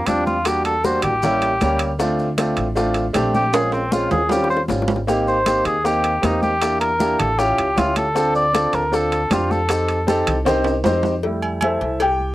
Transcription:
0.06 E2 G3 C4 D4 F4, high bongo, low bongo, high conga, high timbale, maracas
0.26 F4, high bongo, high conga, maracas
0.45 G3 A#3 D4 F#4 G4, high bongo, high conga, high timbale, maracas
0.65 A4, high bongo, high conga, high timbale, maracas
0.84 G3 A#3 D4 F#4 C5, high bongo, high conga, maracas
1.02 A1 G4, high conga, low conga, high timbale, maracas
1.23 G3 A#3 C#4 E4, high bongo, high conga, low conga, maracas
1.42 high bongo, high conga, high timbale, maracas
1.61 D2 G3 A#3 C#4 G4, high bongo, low bongo, high conga, high timbale, maracas
1.79 high bongo, high timbale, maracas
1.99 A3 C4 D4 F4, high bongo, high conga, maracas
2.19 high bongo, high conga, maracas
2.38 A3 C4 D4 F4, high bongo, high conga, high timbale, maracas
2.57 A1, high conga, high timbale, maracas
2.75 A3 C4 D4 F4, high bongo, high conga, maracas
2.94 high bongo, high conga, high timbale, maracas
3.13 A#1 A3 C4 D4 G4, high bongo, low bongo, high conga, high timbale, maracas
3.34 G4, high bongo, high conga, maracas
3.52 G#3 C4 C#4 F4 G#4, high bongo, high timbale, maracas
3.72 C4, high bongo, high conga, high timbale, maracas
3.91 G#3 C4 C#4 F4, high bongo, high conga, maracas
4.11 D#2 G#4, high conga, low conga, low timbale, maracas
4.29 G3 C4 C#4 F4 G4, high bongo, high conga, low timbale, maracas
4.44 high bongo
4.50 C5, high conga, maracas
4.57 high bongo
4.68 G#1 G3 C4 C#4 F4, low bongo, high conga, low timbale, maracas
4.82 low bongo
4.88 low timbale, maracas
4.96 low bongo
5.07 A#3 C4 D#4 G4, high bongo, high conga, maracas
5.27 C5, high bongo, high conga, maracas
5.46 A#3 C4 D#4 G4, high bongo, high conga, high timbale, maracas
5.65 D#2 G#4, high conga, high timbale, maracas
5.84 A#3 C4 D#4 G4, high bongo, high conga, maracas
6.04 high bongo, high conga, high timbale, maracas
6.22 E2 A#3 C4 D#4 G4, high bongo, low bongo, high conga, high timbale, low timbale, maracas
6.42 G4, high bongo, high conga, maracas
6.61 A#3 D4 E4 G4, high bongo, high conga, high timbale, maracas
6.81 A#4, high bongo, high conga, high timbale, maracas
6.99 A#3 D4 E4 G4, high bongo, high conga, maracas
7.19 A1 A4, high conga, low conga, high timbale, maracas
7.38 C#4 E4 F4 G4, high bongo, high conga, maracas
7.58 C#2, high bongo, high conga, high timbale, maracas
7.76 D2 C#4 E4 F4 G4, high bongo, low bongo, high conga, high timbale, low timbale, maracas
7.96 A4, high bongo, high conga, high timbale, maracas
8.15 C4 D4 F4 A4, high bongo, high conga, maracas
8.35 D5, high bongo, high conga, maracas
8.53 C4 D4 F4 A4, high bongo, high conga, high timbale, maracas
8.73 D2 A#4, high conga, high timbale, maracas
8.92 C4 D4 F4 A4, high bongo, high conga, maracas
9.12 high bongo, high conga, high timbale, maracas
9.30 F2 C4 D4 F4 G4, high bongo, low bongo, high conga, high timbale, low timbale, maracas
9.51 A4, high bongo, high conga, maracas
9.69 C4 D#4 G4 A4, high bongo, high conga, high timbale, maracas
9.89 high bongo, high conga, high timbale, maracas
10.07 C4 D#4 G4 A4, high bongo, high conga, maracas
10.27 C2, high conga, low conga, high timbale, maracas
10.45 C4 D#4 G4 C5, high bongo, high conga, low conga, high timbale, maracas
10.64 high bongo, high conga, high timbale, maracas
10.84 F2 C4 D#4 G4 C5, high bongo, low bongo, high conga, low timbale, maracas
11.03 high bongo, low timbale, maracas
11.23 G3 A3 E4, cowbell, high conga
11.43 high conga, low agogo
11.61 E4 A4 C5 E5, cowbell, high conga, low agogo
11.81 C2, cowbell, high conga
12.00 G4 G5, cowbell, high conga, low agogo
12.20 high conga

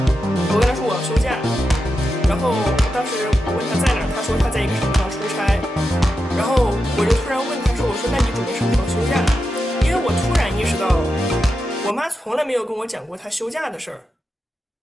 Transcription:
Already playing: C3 D#3 D#4 G4
0.07 C4 D#4 G4 A#4 C5 D5 A5, kick, closed hi-hat
0.23 G2, closed hi-hat
0.36 F2, open hi-hat
0.49 G2 D#4 G4 A#4 C5, cross-stick, closed hi-hat
0.63 kick, clap, closed hi-hat
0.77 G4, closed hi-hat
0.90 open hi-hat
1.05 closed hi-hat
1.16 C2, muted clean electric guitar stroke, kick, cross-stick, closed hi-hat
1.30 D#4 G4 A#4 C5, closed hi-hat
1.43 A#2 C4 D#4 F4 G4 C5 D5, open hi-hat
1.58 C2, closed hi-hat
1.70 D#4 G4 A#4 C5, kick, clap, closed hi-hat
1.85 C2 C4 D#4 G4 C5 D5, closed hi-hat
1.97 C2, muted clean electric guitar stroke, open hi-hat
2.12 F4, closed hi-hat
2.24 F2 C4 D#4 G4 A4 D5, kick, closed hi-hat
2.39 closed hi-hat
2.52 A2, open hi-hat
2.65 C2 D#4 G4 A4 D5, cross-stick, closed hi-hat
2.79 kick, clap, closed hi-hat
2.93 closed hi-hat
3.06 open hi-hat
3.20 closed hi-hat
3.32 F2 C4 D#4 G4 A4 D5, muted clean electric guitar stroke, kick, cross-stick, closed hi-hat
3.46 F2 D#4 G4 A4 D5, closed hi-hat
3.60 open hi-hat
3.74 F2, closed hi-hat
3.86 D#4 G4 A4 D5, kick, clap, closed hi-hat
4.01 F1, closed hi-hat
4.13 muted clean electric guitar stroke, open hi-hat
4.28 F1, closed hi-hat
4.40 C4 D#4 G4 A4 D5, kick, closed hi-hat
4.55 C2, closed hi-hat
4.67 A2, open hi-hat
4.82 C2 D#4 G4 A4 D5, cross-stick, closed hi-hat
4.95 kick, clap, closed hi-hat
5.09 closed hi-hat
5.23 clap, open hi-hat
5.35 closed hi-hat
5.48 F2, muted clean electric guitar stroke, kick, cross-stick, closed hi-hat
5.63 D#4 G4 A4 D5, closed hi-hat
5.75 D#2 C4 D4 D#4 G4 C5, open hi-hat
5.91 F2, closed hi-hat
6.02 C4 D4 D#4 G4 A4 D5, kick, clap, closed hi-hat
6.17 F2 C4 D#4 G4 C5 D5, closed hi-hat
6.30 F2, muted clean electric guitar stroke, open hi-hat
6.45 closed hi-hat
6.56 A#1 A#3 C4 D4 F4 A4 A#4 C5 F5 A5, kick, closed hi-hat
6.72 closed hi-hat
6.84 D2, open hi-hat
6.98 F2 D4 A4 A#4 C5, cross-stick, closed hi-hat
7.11 kick, clap, closed hi-hat
7.25 closed hi-hat
7.39 open hi-hat
7.53 closed hi-hat
7.65 A#1 A#3 C4 D4 F4 A5, muted clean electric guitar stroke, kick, cross-stick, closed hi-hat
7.79 A#1 D4 A4 A#4 C5, closed hi-hat
7.93 open hi-hat
8.07 A#1, closed hi-hat
8.19 D4 A4 A#4 C5, kick, clap, closed hi-hat
8.34 A#2, closed hi-hat
8.45 A#4, muted clean electric guitar stroke, open hi-hat
8.61 A#2 G4, closed hi-hat
8.73 A#3 C4 D4 F4 G4 A4 A#4 C5, kick, closed hi-hat
8.88 F2, closed hi-hat
9.00 D2 A#4, open hi-hat
9.14 F2 D4 A4 A#4 C5, cross-stick, closed hi-hat
9.28 kick, clap, closed hi-hat
9.43 closed hi-hat
9.55 C5, open hi-hat
9.70 closed hi-hat
9.81 A#1, muted clean electric guitar stroke, kick, cross-stick, closed hi-hat
9.95 D4 A4 A#4 C5, closed hi-hat
10.08 F2 A#3 C4 D4 F4, open hi-hat
10.23 A#1, closed hi-hat
10.35 D4 A4 A#4 C5, kick, clap, closed hi-hat
10.49 A#1 A#3 C4 D#4 F4 A#4, closed hi-hat
10.62 D#2 D#4 F4 G4 A#4 C5, open hi-hat
10.78 closed hi-hat
10.89 D#2 A#3 C4 D#4 F4 G4, kick, closed hi-hat
11.04 closed hi-hat
11.17 G2, open hi-hat
11.30 A#1 D#4 F4 G4 C5, cross-stick, closed hi-hat
11.44 kick, clap, closed hi-hat
11.58 closed hi-hat
11.70 open hi-hat
11.85 closed hi-hat

